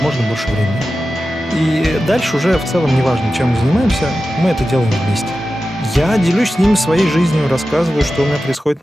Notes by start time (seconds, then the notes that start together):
Already playing: E2 B2 E3 G3 B3 E4 D5 E5
0.12 E2 B2 E3 G3 B3 E4 E5, ride
0.47 E3 D5, kick, ride
0.81 E2 B2 E3 G3 B3 E4 E5, snare, ride
1.15 E2 B2 E3 G3 B3 D4 E4 B4, ride
1.49 E2 B2 E3 G3 B3 E4, ride
1.83 E2 B2 E3 G3 B3 E4 D5, kick, ride
2.17 E2 B2 E3 G3 B3 E4 E5, ride
2.53 E3 D5 F#5, kick, ride
2.86 E2 B2 E3 G3 B3 E4 G5, snare
3.05 snare
3.20 E2 B2 E3 G3 B3 D4 E4 B4
3.39 mid tom
3.54 E2 B2 E3 G3 B3 E4, mid tom
3.73 floor tom
3.89 A1 A2 E3 A3 C4 E4 D5 G5, kick, crash, splash
4.23 A2 E3 A3 C4 E4 E5, ride
4.58 E3 D5, kick, ride
4.92 A1 A2 E3 G3 A3 C4 E4 G5, snare, ride
5.27 A2 E3 A3 C4 E4 C5, ride
5.61 A2 E3 G3 A3 C4 E4, ride
5.95 D2 D3 A3 D4 F#4 D5 F#5, kick, ride
6.30 D3 A3 D4 F#4 E5, ride
6.63 D3 D5 A5, kick, ride
6.97 D2 D3 A3 D4 F#4 C6, snare, ride
7.33 D3 A3 C4 D4 F#4 C5, ride
7.66 D3 A3 D4 F#4, ride
7.99 E2 B2 E3 G3 B3 E4 D5 E5, kick, crash
8.34 E2 B2 E3 G3 B3 E4 E5, ride